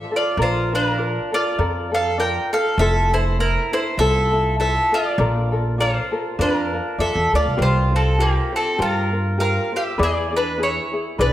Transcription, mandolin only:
0.16 0.39 F4 medium
0.16 0.41 D5 medium
0.42 0.72 F4 medium
0.42 0.75 C5 medium
0.75 1.30 D4 medium
0.75 1.34 A#4 medium
1.34 1.90 F4 medium
1.34 1.94 D5 medium
1.94 2.18 A4 medium
1.94 2.18 F5 medium
2.20 2.51 A#4 medium
2.20 2.53 G5 medium
2.53 2.77 A4 medium
2.53 2.79 F5 loud
2.79 3.11 A4 medium
2.79 3.14 E5 loud
3.14 3.37 E4 medium
3.14 3.40 C5 medium
3.40 3.71 E4 medium
3.40 3.73 A#4 medium
3.73 3.97 E4 medium
3.73 3.99 C5 medium
3.99 4.55 A4 medium
3.99 4.55 E5 loud
4.60 4.91 A4 medium
4.60 4.94 E5 medium
4.94 5.76 F4 medium
4.94 5.80 D5 medium
5.80 6.36 F4 medium
5.80 6.41 C5 medium
6.41 6.96 D4 medium
6.41 7.01 A#4 loud
7.00 7.32 A4 medium
7.00 7.31 E5 medium
7.35 7.59 F4 medium
7.35 7.61 D5 medium
7.62 7.92 F4 medium
7.62 7.95 C5 loud
7.96 8.19 C4 medium
7.96 8.19 A4 medium
8.20 8.52 A#3 medium
8.20 8.55 G4 medium
8.56 8.79 C4 medium
8.56 8.81 A4 medium
8.82 9.37 F4 medium
8.82 8.93 A4 medium
8.93 9.40 A#4 medium
9.40 9.72 A#4 medium
9.40 9.71 F5 medium
9.76 9.99 G4 medium
9.76 10.01 E5 medium
10.03 10.33 G#4 medium
10.03 10.36 D5 medium
10.36 10.60 D4 medium
10.36 10.62 B4 medium
10.63 11.17 E4 medium
10.63 11.20 C#5 medium
11.21 11.33 D4 medium
11.21 11.33 B4 loud

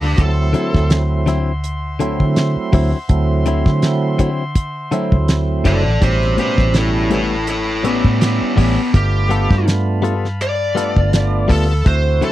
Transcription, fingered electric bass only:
0.00 0.16 D2 medium
0.18 0.52 D2 loud
0.74 2.16 D2 medium
2.20 2.54 D3 medium
2.56 muted fingered electric bass stroke soft
2.73 2.92 D2 medium
3.10 3.63 D2 loud
3.66 5.14 D3 medium
5.12 5.62 D2 medium
5.65 5.83 F#1 medium
5.87 6.01 A1 medium
6.02 6.36 A1 loud
6.58 8.00 A1 medium
8.05 8.39 A2 medium
8.41 muted fingered electric bass stroke soft
8.58 8.76 A1 medium
8.94 9.47 G1 loud
9.51 10.98 G2 medium
10.96 11.46 G1 medium
11.50 11.84 D2 loud
11.86 12.20 D2 loud

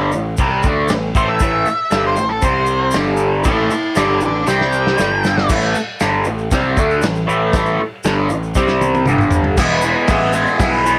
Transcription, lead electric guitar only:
1.17 1.29 C5 loud
1.28 2.03 E5 loud
2.07 2.31 C5 medium
2.29 2.42 A4 loud
2.44 2.94 C5 loud
3.44 3.70 C#5 medium
3.44 3.70 A5 loud
3.72 3.95 C#5 medium
3.72 3.97 A5 medium
3.98 4.21 A4 medium
3.98 4.22 F#5 medium
4.25 4.48 A4 medium
4.25 4.48 F#5 medium
4.48 5.47 G5 loud

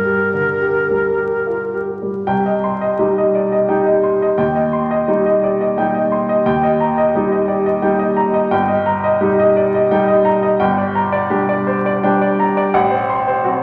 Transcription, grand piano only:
0.00 2.23 G2 soft
0.05 0.50 G4 soft
0.33 0.78 D3 soft
0.61 1.06 G4 soft
0.90 1.35 G3 soft
1.18 1.63 G4 soft
1.47 1.74 F4 soft
1.74 2.17 G4 soft
2.02 2.28 G3 soft
2.27 2.98 C2 soft
2.27 2.57 G5 medium
2.46 2.75 D#5 soft
2.64 2.93 C6 soft
2.81 3.11 D#5 soft
2.99 3.65 G3 soft
2.99 3.65 D#4 soft
2.99 3.28 G4 soft
3.18 3.46 D#5 soft
3.35 3.52 D5 soft
3.52 3.80 D#5 soft
3.69 4.34 G3 soft
3.69 4.34 D#4 soft
3.69 3.96 G5 soft
3.86 4.14 D#5 soft
4.03 4.31 C6 soft
4.22 4.39 D#5 soft
4.38 5.06 D#2 medium
4.38 4.66 G5 soft
4.55 4.83 D#5 soft
4.73 5.01 C6 soft
4.91 5.19 D#5 soft
5.08 5.73 G3 soft
5.08 5.73 D#4 soft
5.08 5.36 G4 soft
5.26 5.53 D#5 soft
5.44 5.61 D5 soft
5.61 5.88 D#5 soft
5.78 6.42 G3 soft
5.78 6.42 D#4 soft
5.78 6.05 G5 soft
5.94 6.22 D#5 soft
6.12 6.39 C6 soft
6.29 6.46 D#5 soft
6.46 7.11 D#2 medium
6.46 6.73 G5 medium
6.63 6.90 D#5 soft
6.80 7.07 A#5 soft
6.98 7.24 D#5 soft
7.15 7.78 G3 soft
7.15 7.78 D#4 soft
7.15 7.41 G4 soft
7.32 7.58 D#5 soft
7.48 7.64 D5 soft
7.66 7.92 D#5 soft
7.82 8.46 G3 soft
7.82 8.46 D#4 soft
7.82 8.09 G5 soft
7.99 8.26 D#5 medium
8.17 8.43 A#5 soft
8.34 8.50 D#5 medium
8.51 9.18 G1 medium
8.51 8.78 G5 medium
8.68 8.95 D#5 soft
8.86 9.13 A#5 medium
9.04 9.31 D#5 medium
9.21 9.86 G3 soft
9.21 9.87 D#4 soft
9.21 9.48 G4 soft
9.39 9.66 D#5 medium
9.57 9.73 D5 soft
9.74 10.01 D#5 soft
9.91 10.56 G3 medium
9.91 10.56 D#4 soft
9.91 10.18 G5 medium
10.08 10.35 D#5 medium
10.25 10.52 A#5 medium
10.43 10.59 D#5 medium
10.60 11.28 G1 medium
10.60 10.87 G5 medium
10.77 11.05 D5 soft
10.95 11.23 A#5 medium
11.12 11.41 D5 medium
11.30 11.98 G3 soft
11.30 11.98 D4 soft
11.30 11.59 G4 medium
11.49 11.77 D5 medium
11.67 11.84 C5 soft
11.86 12.14 D5 medium
12.04 12.71 G3 soft
12.04 12.71 D4 soft
12.04 12.32 G5 medium
12.22 12.49 D5 medium
12.40 12.67 A#5 medium
12.57 12.74 D5 medium
12.74 13.42 A1 medium
12.74 13.02 F#5 medium
12.91 13.19 C5 soft
13.10 13.37 C6 medium
13.28 13.55 C5 medium
13.44 13.63 F#3 soft
13.44 13.63 C4 medium
13.44 13.63 F#4 medium

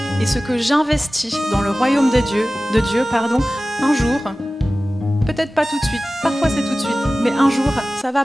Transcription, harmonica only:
0.00 0.89 G#4 medium
1.33 1.75 D#5 medium
1.73 1.94 C5 medium
1.95 2.38 A#4 medium
2.36 2.76 C5 medium
2.78 3.37 A#4 medium
3.39 3.60 C5 medium
3.59 4.18 G#4 medium
5.62 5.84 A#5 medium
5.83 6.06 G#5 medium
6.04 6.25 F5 medium
6.24 6.83 D#5 medium
6.84 7.07 A#4 medium
7.05 7.27 D#5 medium
7.25 7.49 A#4 medium
7.47 8.02 G#4 medium

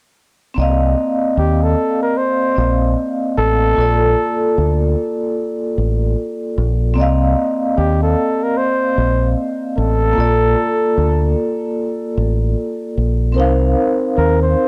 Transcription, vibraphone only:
0.54 2.52 A#3 medium
0.54 2.51 C4 medium
0.54 2.53 D5 medium
0.60 2.54 D#5 medium
0.60 2.55 F5 medium
2.54 3.72 A#3 soft
2.54 3.75 C4 soft
2.54 3.76 D5 soft
2.54 3.77 D#5 soft
2.54 3.77 F5 soft
3.73 6.91 A#3 medium
3.73 6.92 F4 medium
3.78 6.93 A4 medium
3.78 6.95 D5 medium
6.94 10.12 A#3 medium
6.94 10.11 C4 medium
6.94 10.13 D5 medium
7.00 10.14 D#5 medium
7.00 10.15 F5 medium
10.13 13.31 A#3 medium
10.13 13.32 F4 medium
10.18 13.33 A4 soft
10.18 13.34 D5 medium
13.32 14.68 C4 medium
13.32 14.68 A#4 medium
13.32 14.68 C5 medium
13.38 14.68 D#4 medium
13.38 14.68 F5 medium

